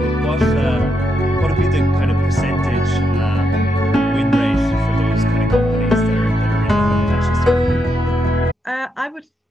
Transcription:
Already playing: fretless electric bass D2, steel-string acoustic guitar D3 A3 B3, upright piano B3, tonewheel organ F#4 B4 A5 D6
0.01 steel-string acoustic guitar F#4
0.22 steel-string acoustic guitar B3
0.41 fretless electric bass E1, upright piano A3, steel-string acoustic guitar A3
0.61 steel-string acoustic guitar B3
0.79 fretless electric bass F#1, steel-string acoustic guitar F#2, tonewheel organ C#5 C#6
0.99 steel-string acoustic guitar C#4
1.19 steel-string acoustic guitar F#4
1.38 fretless electric bass F#1, steel-string acoustic guitar C#4
1.56 fretless electric bass F#1, steel-string acoustic guitar F#4
1.78 steel-string acoustic guitar C#4
1.97 steel-string acoustic guitar A3
2.18 steel-string acoustic guitar C#4
2.35 fretless electric bass F#1, steel-string acoustic guitar F#2
2.58 steel-string acoustic guitar C#4
2.74 steel-string acoustic guitar F#4
2.96 steel-string acoustic guitar C#4
3.14 steel-string acoustic guitar F#4
3.35 steel-string acoustic guitar C#4
3.53 steel-string acoustic guitar A3
3.76 steel-string acoustic guitar C#4
3.92 fretless electric bass A1, steel-string acoustic guitar A2, upright piano C#4, tonewheel organ E4 C#6
4.14 steel-string acoustic guitar C#4
4.33 upright piano C#4, steel-string acoustic guitar E4
4.54 fretless electric bass A1, steel-string acoustic guitar C#4
4.71 fretless electric bass A1, steel-string acoustic guitar E4
4.93 steel-string acoustic guitar C#4
5.11 steel-string acoustic guitar A3
5.32 steel-string acoustic guitar C#4
5.50 fretless electric bass A1, steel-string acoustic guitar A2, upright piano B3
5.72 steel-string acoustic guitar C#4
5.90 upright piano A3, steel-string acoustic guitar E4
6.11 steel-string acoustic guitar C#4
6.28 steel-string acoustic guitar E4
6.50 steel-string acoustic guitar C#4
6.68 fretless electric bass F#1, upright piano G#3
6.90 steel-string acoustic guitar C#4
7.08 fretless electric bass E1, steel-string acoustic guitar E2, tonewheel organ F#4 E5 G#5 B5
7.29 steel-string acoustic guitar B3
7.46 upright piano B3, steel-string acoustic guitar E4
7.68 fretless electric bass E1, steel-string acoustic guitar B3
7.84 fretless electric bass E1, steel-string acoustic guitar E4
8.07 steel-string acoustic guitar B3
8.24 steel-string acoustic guitar G#3
8.45 steel-string acoustic guitar B3

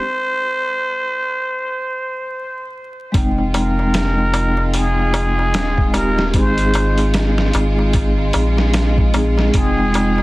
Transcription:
Already playing: muted trumpet C5
3.12 sub bass F1, vibraphone G#3 C4 D#4, violin section G#3 F4, synth drone G#3, kick, closed hi-hat, darbuka tek
3.17 vibraphone G5
3.38 darbuka tek
3.54 muted trumpet A#4, closed hi-hat, darbuka tek
3.79 darbuka tek
3.94 snare, closed hi-hat, darbuka tek
4.18 darbuka tek
4.34 closed hi-hat, darbuka tek
4.57 darbuka tek
4.74 muted trumpet G#4, closed hi-hat, darbuka tek
4.98 darbuka tek
5.14 closed hi-hat, darbuka tek
5.39 darbuka tek
5.54 sub bass D#1, snare, closed hi-hat, darbuka tek
5.77 kick, darbuka tek
5.92 vibraphone G#3 C4 D#4 G4, muted trumpet A#4, closed hi-hat, darbuka tek
6.18 snare, darbuka tek
6.31 sub bass G#1, vibraphone G#3 C4 D#4, kick, closed hi-hat, darbuka tek
6.35 vibraphone G#4, muted trumpet C5
6.58 closed hi-hat, darbuka tek
6.74 closed hi-hat, darbuka tek
6.98 closed hi-hat, darbuka tek
7.14 snare, closed hi-hat, darbuka tek
7.38 snare, darbuka tek
7.53 sub bass G#1, closed hi-hat, darbuka tek
7.79 darbuka tek
7.93 kick, closed hi-hat, darbuka tek
8.18 darbuka tek
8.33 sub bass A#1, closed hi-hat, darbuka tek
8.57 snare, darbuka tek
8.73 snare, closed hi-hat, darbuka tek
8.98 kick, darbuka tek
9.13 sub bass A#1, vibraphone G#3 C4 D#4 G#4, closed hi-hat, darbuka tek
9.38 snare, darbuka tek
9.52 sub bass F1, vibraphone G#3 C4 D#4, kick, closed hi-hat, darbuka tek
9.57 muted trumpet G#4, vibraphone G5
9.78 darbuka tek
9.94 closed hi-hat, darbuka tek
10.18 darbuka tek

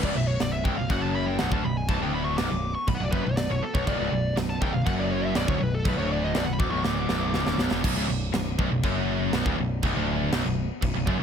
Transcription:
0.03 picked electric bass C#1, distorted electric guitar C#2, lead electric guitar D5, kick
0.15 picked electric bass B0, distorted electric guitar B1, lead electric guitar E5
0.27 lead electric guitar C#5
0.40 picked electric bass B0, distorted electric guitar B1, lead electric guitar D5, snare, china
0.53 lead electric guitar E5
0.64 picked electric bass B0, distorted electric guitar B1, lead electric guitar G5, kick
0.77 picked electric bass B0, distorted electric guitar B1, lead electric guitar F5
0.90 picked electric bass F#1, distorted electric guitar F#2, lead electric guitar F#5, kick, china
1.02 lead electric guitar A5
1.15 lead electric guitar B5
1.26 lead electric guitar G5
1.39 picked electric bass B0, distorted electric guitar B1, lead electric guitar F#5, snare, china
1.52 picked electric bass D1, distorted electric guitar D2, lead electric guitar A5, kick
1.64 picked electric bass B0, distorted electric guitar B1, lead electric guitar B5
1.77 lead electric guitar G#5
1.88 picked electric bass B0, distorted electric guitar B1, lead electric guitar A5, kick, china
2.01 picked electric bass D1, distorted electric guitar D2, lead electric guitar G5
2.14 lead electric guitar B5
2.25 lead electric guitar C#6
2.37 picked electric bass B0, distorted electric guitar B1, lead electric guitar D6, snare, china
2.51 picked electric bass B0, distorted electric guitar B1
2.75 lead electric guitar C#6
2.87 picked electric bass B0, distorted electric guitar B1, lead electric guitar B5, kick, china
2.95 lead electric guitar F#5
3.00 picked electric bass B0, distorted electric guitar B1, lead electric guitar D5
3.11 picked electric bass F#1, distorted electric guitar F#2, lead electric guitar B4, kick
3.25 picked electric bass B0, distorted electric guitar B1, lead electric guitar C#5
3.37 lead electric guitar D5, snare, china
3.50 picked electric bass B0, distorted electric guitar B1, lead electric guitar C#5
3.62 lead electric guitar A4, muted picked electric bass stroke, muted distorted electric guitar stroke
3.74 picked electric bass B0, distorted electric guitar B1, lead electric guitar C#5, kick
3.86 picked electric bass B0, distorted electric guitar B1, lead electric guitar D5, kick, china
4.00 picked electric bass C#1, distorted electric guitar C#2
4.12 picked electric bass B0, distorted electric guitar B1
4.36 picked electric bass B0, distorted electric guitar B1, snare, china
4.50 lead electric guitar A5
4.61 picked electric bass B0, distorted electric guitar B1, lead electric guitar G5, kick
4.74 picked electric bass B0, distorted electric guitar B1, lead electric guitar F5
4.86 picked electric bass F#1, distorted electric guitar F#2, lead electric guitar F#5, kick, china
5.00 lead electric guitar D5
5.11 lead electric guitar C#5
5.25 lead electric guitar E5
5.35 picked electric bass B0, distorted electric guitar B1, lead electric guitar D5, snare, china
5.47 picked electric bass D1, distorted electric guitar D2, lead electric guitar C#5, kick
5.60 picked electric bass B0, distorted electric guitar B1, lead electric guitar B4
5.75 lead electric guitar A4
5.84 picked electric bass B0, distorted electric guitar B1, lead electric guitar B4, kick, china
5.97 picked electric bass D1, distorted electric guitar D2, lead electric guitar C#5
6.12 lead electric guitar D5
6.25 lead electric guitar D#5
6.34 picked electric bass B0, distorted electric guitar B1, lead electric guitar D5, snare, china
6.44 picked electric bass B0, distorted electric guitar B1, lead electric guitar F#5
6.53 lead electric guitar B5
6.59 picked electric bass D1, distorted electric guitar D2, lead electric guitar D6, kick
6.71 picked electric bass B0, distorted electric guitar B1, lead electric guitar C#6
6.84 picked electric bass D1, distorted electric guitar D2, lead electric guitar D6, snare
7.09 picked electric bass B0, distorted electric guitar B1, snare
7.34 picked electric bass C#1, distorted electric guitar C#2, snare
7.46 picked electric bass D1, distorted electric guitar D2, snare
7.58 picked electric bass B0, distorted electric guitar B1, snare
7.71 picked electric bass E1, distorted electric guitar E2, snare
7.84 picked electric bass B0, distorted electric guitar B1, kick, crash, china
7.95 picked electric bass C#1, distorted electric guitar C#2
8.08 picked electric bass B0, distorted electric guitar B1
8.33 picked electric bass B0, distorted electric guitar B1, snare, china
8.58 picked electric bass B0, distorted electric guitar B1, kick
8.70 picked electric bass B0, distorted electric guitar B1
8.83 picked electric bass F#1, distorted electric guitar F#2, kick, china
9.32 picked electric bass B0, distorted electric guitar B1, snare, china
9.46 picked electric bass D1, distorted electric guitar D2, kick
9.57 picked electric bass B0, distorted electric guitar B1
9.83 picked electric bass B0, distorted electric guitar B1, kick, china
9.95 picked electric bass D1, distorted electric guitar D2
10.33 picked electric bass B0, distorted electric guitar B1, snare, china
10.46 picked electric bass B0, distorted electric guitar B1
10.82 picked electric bass B0, distorted electric guitar B1, kick, china
10.94 picked electric bass B0, distorted electric guitar B1
11.07 picked electric bass F#1, distorted electric guitar F#2, kick
11.20 picked electric bass B0

